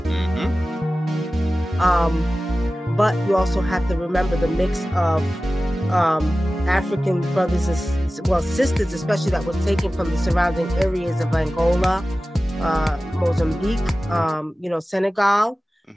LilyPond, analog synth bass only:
\new Staff \with { instrumentName = "Analog synth bass" } { \clef bass \time 4/4 \key ees \minor \tempo 4 = 117 ees,8. ees,8 r16 ees4 ees,8. f,16 bes,,8~ | bes,,8. bes,,8 r16 bes,4 bes,,8. bes,,8 r16 | ges,,8. ges,,8 r16 ges,4 ges,,8. aes,8 r16 | des,8. des,8 r16 des4 des,8. des,8 r16 |
ees,8. ees,8 r16 ees4 ees,8. ees,16 bes,,8~ | bes,,8. bes,,8 r16 bes,4 bes,,8. bes,,8 r16 | ges,,8. ges,,8 r16 ges,4 ges,,8. aes,8 r16 | }